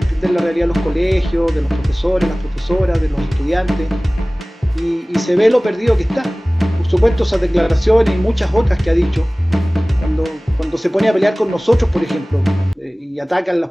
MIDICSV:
0, 0, Header, 1, 3, 480
1, 0, Start_track
1, 0, Tempo, 731707
1, 12, Time_signature, 4, 2, 24, 8
1, 8351, End_track
2, 0, Start_track
2, 0, Title_t, "Sub bass"
2, 0, Program_c, 0, 38
2, 11, Note_on_c, 0, 28, 96
2, 137, Note_off_c, 0, 28, 0
2, 395, Note_on_c, 0, 31, 79
2, 714, Note_off_c, 0, 31, 0
2, 732, Note_on_c, 0, 28, 84
2, 949, Note_off_c, 0, 28, 0
2, 973, Note_on_c, 0, 35, 87
2, 1189, Note_off_c, 0, 35, 0
2, 1211, Note_on_c, 0, 28, 89
2, 2153, Note_off_c, 0, 28, 0
2, 2317, Note_on_c, 0, 31, 80
2, 2634, Note_off_c, 0, 31, 0
2, 2653, Note_on_c, 0, 28, 84
2, 2869, Note_off_c, 0, 28, 0
2, 3853, Note_on_c, 0, 36, 94
2, 3978, Note_off_c, 0, 36, 0
2, 4233, Note_on_c, 0, 40, 86
2, 4553, Note_off_c, 0, 40, 0
2, 4572, Note_on_c, 0, 36, 89
2, 4789, Note_off_c, 0, 36, 0
2, 4810, Note_on_c, 0, 31, 93
2, 5028, Note_off_c, 0, 31, 0
2, 5050, Note_on_c, 0, 36, 87
2, 5992, Note_off_c, 0, 36, 0
2, 6153, Note_on_c, 0, 40, 79
2, 6473, Note_off_c, 0, 40, 0
2, 6491, Note_on_c, 0, 36, 92
2, 6708, Note_off_c, 0, 36, 0
2, 7692, Note_on_c, 0, 39, 90
2, 7817, Note_off_c, 0, 39, 0
2, 8074, Note_on_c, 0, 42, 88
2, 8351, Note_off_c, 0, 42, 0
2, 8351, End_track
3, 0, Start_track
3, 0, Title_t, "Drums"
3, 11, Note_on_c, 9, 36, 99
3, 11, Note_on_c, 9, 51, 73
3, 77, Note_off_c, 9, 36, 0
3, 77, Note_off_c, 9, 51, 0
3, 161, Note_on_c, 9, 38, 38
3, 226, Note_off_c, 9, 38, 0
3, 251, Note_on_c, 9, 51, 63
3, 258, Note_on_c, 9, 38, 47
3, 317, Note_off_c, 9, 51, 0
3, 323, Note_off_c, 9, 38, 0
3, 490, Note_on_c, 9, 51, 74
3, 497, Note_on_c, 9, 38, 101
3, 556, Note_off_c, 9, 51, 0
3, 563, Note_off_c, 9, 38, 0
3, 731, Note_on_c, 9, 51, 57
3, 732, Note_on_c, 9, 36, 84
3, 796, Note_off_c, 9, 51, 0
3, 797, Note_off_c, 9, 36, 0
3, 971, Note_on_c, 9, 51, 80
3, 1037, Note_off_c, 9, 51, 0
3, 1119, Note_on_c, 9, 38, 44
3, 1185, Note_off_c, 9, 38, 0
3, 1209, Note_on_c, 9, 51, 65
3, 1211, Note_on_c, 9, 36, 88
3, 1275, Note_off_c, 9, 51, 0
3, 1277, Note_off_c, 9, 36, 0
3, 1450, Note_on_c, 9, 51, 81
3, 1457, Note_on_c, 9, 38, 104
3, 1516, Note_off_c, 9, 51, 0
3, 1522, Note_off_c, 9, 38, 0
3, 1692, Note_on_c, 9, 51, 58
3, 1757, Note_off_c, 9, 51, 0
3, 1835, Note_on_c, 9, 36, 94
3, 1901, Note_off_c, 9, 36, 0
3, 1933, Note_on_c, 9, 36, 99
3, 1934, Note_on_c, 9, 51, 78
3, 1999, Note_off_c, 9, 36, 0
3, 1999, Note_off_c, 9, 51, 0
3, 2083, Note_on_c, 9, 38, 37
3, 2149, Note_off_c, 9, 38, 0
3, 2174, Note_on_c, 9, 36, 86
3, 2174, Note_on_c, 9, 51, 66
3, 2239, Note_off_c, 9, 36, 0
3, 2240, Note_off_c, 9, 51, 0
3, 2415, Note_on_c, 9, 51, 80
3, 2422, Note_on_c, 9, 38, 104
3, 2481, Note_off_c, 9, 51, 0
3, 2487, Note_off_c, 9, 38, 0
3, 2564, Note_on_c, 9, 38, 45
3, 2630, Note_off_c, 9, 38, 0
3, 2653, Note_on_c, 9, 36, 84
3, 2654, Note_on_c, 9, 51, 62
3, 2719, Note_off_c, 9, 36, 0
3, 2719, Note_off_c, 9, 51, 0
3, 2892, Note_on_c, 9, 51, 80
3, 2958, Note_off_c, 9, 51, 0
3, 3035, Note_on_c, 9, 36, 93
3, 3101, Note_off_c, 9, 36, 0
3, 3135, Note_on_c, 9, 51, 64
3, 3200, Note_off_c, 9, 51, 0
3, 3374, Note_on_c, 9, 51, 85
3, 3381, Note_on_c, 9, 38, 103
3, 3440, Note_off_c, 9, 51, 0
3, 3447, Note_off_c, 9, 38, 0
3, 3522, Note_on_c, 9, 38, 41
3, 3588, Note_off_c, 9, 38, 0
3, 3615, Note_on_c, 9, 51, 59
3, 3680, Note_off_c, 9, 51, 0
3, 3852, Note_on_c, 9, 36, 98
3, 3853, Note_on_c, 9, 51, 84
3, 3918, Note_off_c, 9, 36, 0
3, 3919, Note_off_c, 9, 51, 0
3, 4002, Note_on_c, 9, 38, 37
3, 4067, Note_off_c, 9, 38, 0
3, 4093, Note_on_c, 9, 51, 63
3, 4100, Note_on_c, 9, 38, 45
3, 4159, Note_off_c, 9, 51, 0
3, 4165, Note_off_c, 9, 38, 0
3, 4332, Note_on_c, 9, 51, 77
3, 4339, Note_on_c, 9, 38, 101
3, 4398, Note_off_c, 9, 51, 0
3, 4405, Note_off_c, 9, 38, 0
3, 4572, Note_on_c, 9, 36, 85
3, 4572, Note_on_c, 9, 51, 61
3, 4637, Note_off_c, 9, 36, 0
3, 4637, Note_off_c, 9, 51, 0
3, 4813, Note_on_c, 9, 51, 84
3, 4878, Note_off_c, 9, 51, 0
3, 4963, Note_on_c, 9, 38, 41
3, 5028, Note_off_c, 9, 38, 0
3, 5051, Note_on_c, 9, 36, 89
3, 5051, Note_on_c, 9, 51, 63
3, 5116, Note_off_c, 9, 51, 0
3, 5117, Note_off_c, 9, 36, 0
3, 5289, Note_on_c, 9, 51, 85
3, 5296, Note_on_c, 9, 38, 108
3, 5355, Note_off_c, 9, 51, 0
3, 5361, Note_off_c, 9, 38, 0
3, 5530, Note_on_c, 9, 51, 60
3, 5596, Note_off_c, 9, 51, 0
3, 5673, Note_on_c, 9, 36, 98
3, 5738, Note_off_c, 9, 36, 0
3, 5768, Note_on_c, 9, 51, 74
3, 5770, Note_on_c, 9, 36, 95
3, 5833, Note_off_c, 9, 51, 0
3, 5835, Note_off_c, 9, 36, 0
3, 5917, Note_on_c, 9, 38, 35
3, 5982, Note_off_c, 9, 38, 0
3, 6008, Note_on_c, 9, 51, 64
3, 6009, Note_on_c, 9, 36, 88
3, 6073, Note_off_c, 9, 51, 0
3, 6075, Note_off_c, 9, 36, 0
3, 6248, Note_on_c, 9, 51, 80
3, 6254, Note_on_c, 9, 38, 100
3, 6313, Note_off_c, 9, 51, 0
3, 6320, Note_off_c, 9, 38, 0
3, 6399, Note_on_c, 9, 38, 50
3, 6465, Note_off_c, 9, 38, 0
3, 6489, Note_on_c, 9, 51, 63
3, 6491, Note_on_c, 9, 36, 85
3, 6555, Note_off_c, 9, 51, 0
3, 6556, Note_off_c, 9, 36, 0
3, 6727, Note_on_c, 9, 51, 83
3, 6793, Note_off_c, 9, 51, 0
3, 6873, Note_on_c, 9, 36, 91
3, 6938, Note_off_c, 9, 36, 0
3, 6969, Note_on_c, 9, 51, 61
3, 7035, Note_off_c, 9, 51, 0
3, 7210, Note_on_c, 9, 51, 78
3, 7217, Note_on_c, 9, 38, 100
3, 7276, Note_off_c, 9, 51, 0
3, 7282, Note_off_c, 9, 38, 0
3, 7362, Note_on_c, 9, 38, 45
3, 7427, Note_off_c, 9, 38, 0
3, 7451, Note_on_c, 9, 51, 60
3, 7517, Note_off_c, 9, 51, 0
3, 7691, Note_on_c, 9, 36, 102
3, 7691, Note_on_c, 9, 51, 82
3, 7756, Note_off_c, 9, 51, 0
3, 7757, Note_off_c, 9, 36, 0
3, 7841, Note_on_c, 9, 38, 39
3, 7907, Note_off_c, 9, 38, 0
3, 7933, Note_on_c, 9, 51, 63
3, 7940, Note_on_c, 9, 38, 45
3, 7999, Note_off_c, 9, 51, 0
3, 8005, Note_off_c, 9, 38, 0
3, 8172, Note_on_c, 9, 51, 81
3, 8179, Note_on_c, 9, 38, 103
3, 8238, Note_off_c, 9, 51, 0
3, 8244, Note_off_c, 9, 38, 0
3, 8351, End_track
0, 0, End_of_file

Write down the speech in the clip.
entender la realidad de los colegios, de los profesores, las profesoras, de los estudiantes, y, se ve lo perdido que está. Por supuesto, esas declaraciones y muchas otras que ha dicho, cuando, cuando se pone a pelear con nosotros, por ejemplo, eh, y atacan a los